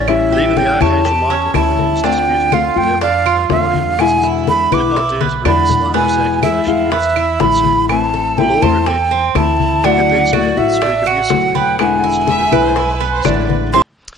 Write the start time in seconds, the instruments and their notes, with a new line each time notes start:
Already playing: upright bass A1, cuban tres C#4
0.07 nylon-string guitar E3 G3 C#4 E4, flute E5, high bongo, high conga, claves
0.32 cuban tres G4, high bongo, high conga
0.56 nylon-string guitar E3 G3 C#4 E4, flute G5, high bongo, high conga
0.80 upright bass E2, nylon-string guitar G3 C#4 E4, cuban tres C#5, flute A5, high conga, claves
1.05 cuban tres G4, muted nylon-string guitar stroke, high bongo, high conga
1.30 cuban tres C#4, high bongo, high conga
1.54 upright bass D2, nylon-string guitar E3 G3 C#4 E4, cuban tres E4, flute A5, high bongo, low bongo, high conga, claves
1.78 high bongo, high conga
2.03 nylon-string guitar D3 A3 C4 F4, cuban tres D4, flute G5, high bongo, high conga
2.28 high conga
2.52 nylon-string guitar D3 A3 C4 F4, cuban tres F4, flute F5, high bongo, high conga, claves
2.75 upright bass F2, nylon-string guitar A3 C4 F4, flute G5, high conga
3.01 cuban tres D4, flute F5, muted nylon-string guitar stroke, high bongo, high conga
3.25 cuban tres F4, high conga, claves
3.49 upright bass E2, nylon-string guitar D3 A3 C4 F4, flute F5, high bongo, low bongo, high conga
3.74 high conga
3.99 nylon-string guitar B2 D3 G#3 B3 E4, flute G#5, high bongo, high conga, claves
4.23 cuban tres E4, high bongo, high conga
4.47 nylon-string guitar D3 G#3 B3 E4, flute B5, high bongo, high conga
4.71 upright bass B1, nylon-string guitar D3 G#3 B3 E4, cuban tres B4, flute D6, high conga, claves
4.96 cuban tres E4, muted nylon-string guitar stroke, high bongo, high conga
5.21 cuban tres B3, high bongo, high conga
5.45 upright bass E2, nylon-string guitar D3 G#3 B3 E4, cuban tres D4, flute B5, high bongo, low bongo, high conga, claves
5.70 high bongo, low conga
5.94 nylon-string guitar B2 E3 G#3 B3 E4, cuban tres B3, flute G#5, high bongo, high conga
6.18 high conga
6.43 nylon-string guitar E3 G#3 B3 E4, cuban tres E4, flute E5, high bongo, high conga, claves
6.67 upright bass E2, nylon-string guitar E3 G#3 B3 E4, flute F5, high conga
6.91 cuban tres B3, flute E5, muted nylon-string guitar stroke, high bongo, high conga
7.16 cuban tres E4, high conga, claves
7.40 upright bass A1, nylon-string guitar E3 G#3 B3 E4, flute B5, high bongo, low bongo, high conga
7.64 high conga
7.88 nylon-string guitar E3 A3 C4 E4, flute A5, high bongo, high conga, claves
8.14 cuban tres A4, high bongo, high conga
8.37 nylon-string guitar E3 A3 C4 E4, flute G5, high bongo, high conga
8.62 upright bass E2, nylon-string guitar A3 C4 E4, cuban tres C5, flute A5, high conga, claves
8.86 cuban tres A4, flute G5, muted nylon-string guitar stroke, high bongo, high conga
9.11 cuban tres C4, high bongo, high conga
9.35 upright bass D2, nylon-string guitar E3 A3 C4 E4, cuban tres E4, flute A5, high bongo, low bongo, high conga, claves
9.60 high bongo, high conga
9.84 nylon-string guitar D3 F#3 A3 E4 F#4, cuban tres D4, flute F#5, high bongo, high conga
10.08 high conga
10.33 nylon-string guitar F#3 A3 E4 F#4, cuban tres F#4, flute D5, high bongo, high conga, claves
10.57 upright bass A1, nylon-string guitar F#3 A3 E4 F#4, flute E5, high conga
10.82 cuban tres D4, muted nylon-string guitar stroke, high bongo, high conga
11.06 cuban tres F#4, flute F#5, high conga, claves
11.30 upright bass E1, nylon-string guitar F#3 A3 E4 F#4, high bongo, low bongo, high conga
11.55 cuban tres B3, flute G5, high conga
11.78 nylon-string guitar B2 D3 G#3 B3 E4, flute G#5, high bongo, high conga, claves
12.03 cuban tres E4, high bongo, high conga
12.27 nylon-string guitar D3 G#3 B3 E4, violin section E5, high bongo, high conga
12.52 upright bass B1, nylon-string guitar D3 G#3 B3 E4, cuban tres B4, high conga, claves
12.64 violin section C5
12.75 cuban tres E4, violin section B4, muted nylon-string guitar stroke, high bongo, high conga
13.00 cuban tres B3, high bongo, high conga
13.13 violin section C5
13.24 upright bass A1, nylon-string guitar D3 G#3 B3 E4, cuban tres D4, violin section B4, high bongo, low bongo, high conga, claves
13.49 high bongo, high conga
13.73 nylon-string guitar E3 G3 C4 E4, cuban tres C4, flute C6, high bongo, high conga